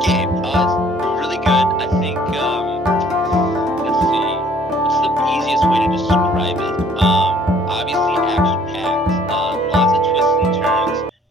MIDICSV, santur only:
0, 0, Header, 1, 2, 480
1, 0, Start_track
1, 0, Tempo, 464396
1, 63, Time_signature, 3, 2, 24, 8
1, 5822, Tempo, 455927
1, 11571, End_track
2, 0, Start_track
2, 0, Title_t, "Santur"
2, 0, Program_c, 0, 15
2, 0, Note_on_c, 0, 60, 70
2, 0, Note_on_c, 0, 62, 70
2, 0, Note_on_c, 0, 67, 69
2, 0, Note_on_c, 0, 69, 67
2, 0, Note_on_c, 0, 74, 77
2, 86, Note_on_c, 0, 64, 74
2, 425, Note_off_c, 0, 74, 0
2, 571, Note_on_c, 0, 65, 85
2, 633, Note_off_c, 0, 64, 0
2, 1056, Note_off_c, 0, 67, 0
2, 1060, Note_on_c, 0, 67, 78
2, 1396, Note_off_c, 0, 69, 0
2, 1539, Note_on_c, 0, 69, 88
2, 2489, Note_off_c, 0, 65, 0
2, 2493, Note_on_c, 0, 65, 77
2, 2958, Note_off_c, 0, 67, 0
2, 2962, Note_on_c, 0, 67, 94
2, 3202, Note_off_c, 0, 65, 0
2, 3206, Note_on_c, 0, 65, 89
2, 3359, Note_off_c, 0, 65, 0
2, 3363, Note_on_c, 0, 65, 64
2, 3440, Note_on_c, 0, 64, 85
2, 3502, Note_off_c, 0, 65, 0
2, 3698, Note_off_c, 0, 62, 0
2, 3704, Note_off_c, 0, 60, 0
2, 3790, Note_on_c, 0, 60, 68
2, 3918, Note_on_c, 0, 62, 77
2, 4150, Note_off_c, 0, 64, 0
2, 4154, Note_on_c, 0, 64, 80
2, 4563, Note_off_c, 0, 69, 0
2, 4876, Note_off_c, 0, 62, 0
2, 4880, Note_on_c, 0, 62, 81
2, 5351, Note_off_c, 0, 60, 0
2, 5355, Note_on_c, 0, 60, 82
2, 5586, Note_off_c, 0, 62, 0
2, 5590, Note_on_c, 0, 62, 73
2, 5810, Note_off_c, 0, 64, 0
2, 5814, Note_on_c, 0, 64, 86
2, 6215, Note_off_c, 0, 67, 0
2, 6319, Note_on_c, 0, 65, 90
2, 6382, Note_off_c, 0, 64, 0
2, 6819, Note_on_c, 0, 67, 92
2, 7297, Note_on_c, 0, 69, 85
2, 8244, Note_off_c, 0, 65, 0
2, 8249, Note_on_c, 0, 65, 95
2, 8486, Note_on_c, 0, 64, 88
2, 8549, Note_off_c, 0, 65, 0
2, 9216, Note_on_c, 0, 74, 93
2, 9462, Note_on_c, 0, 76, 81
2, 9515, Note_off_c, 0, 62, 0
2, 9531, Note_off_c, 0, 60, 0
2, 9690, Note_on_c, 0, 72, 87
2, 9938, Note_on_c, 0, 71, 80
2, 10001, Note_off_c, 0, 72, 0
2, 10126, Note_off_c, 0, 67, 0
2, 10168, Note_off_c, 0, 69, 0
2, 10172, Note_on_c, 0, 69, 75
2, 10640, Note_off_c, 0, 74, 0
2, 10644, Note_on_c, 0, 74, 92
2, 10886, Note_off_c, 0, 76, 0
2, 10890, Note_on_c, 0, 76, 91
2, 11118, Note_on_c, 0, 72, 97
2, 11182, Note_off_c, 0, 71, 0
2, 11345, Note_on_c, 0, 71, 85
2, 11408, Note_off_c, 0, 72, 0
2, 11571, Note_off_c, 0, 64, 0
2, 11571, Note_off_c, 0, 69, 0
2, 11571, Note_off_c, 0, 71, 0
2, 11571, Note_off_c, 0, 74, 0
2, 11571, Note_off_c, 0, 76, 0
2, 11571, End_track
0, 0, End_of_file